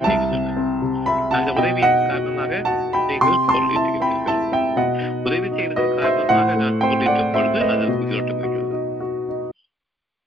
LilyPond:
\new Staff \with { instrumentName = "Grand piano" } { \time 3/4 \key b \phrygian \tempo 4 = 114 << { <e'' a''>2 <e'' b''>8 <fis'' a''>8 | <dis'' g''>8 <dis'' fis''>4. <fis'' a''>8 <g'' b''>8 | <g'' c'''>8 <a'' c'''>8 <e'' a''>8 <g'' b''>8 <e'' a''>8 <e'' g''>8 | <dis'' fis''>4 r4 <b' dis''>8 <c'' e''>8 |
<c'' fis''>4 <c'' g''>8 <d'' fis''>8 <c'' e''>8 <b' dis''>8~ | <b' dis''>2~ <b' dis''>8 r8 | } \\ { c,8 c8 c'8 c8 c'8 c8 | b,8 dis'8 fis'8 dis'8 fis'8 dis'8 | c8 c'8 e'8 c'8 e'8 c'8 | b,8 dis'8 fis'8 dis'8 fis'8 dis'8 |
a,8 a8 c'8 a8 c'8 a8 | b,8 dis'8 fis'8 dis'8 fis'8 dis'8 | } >> }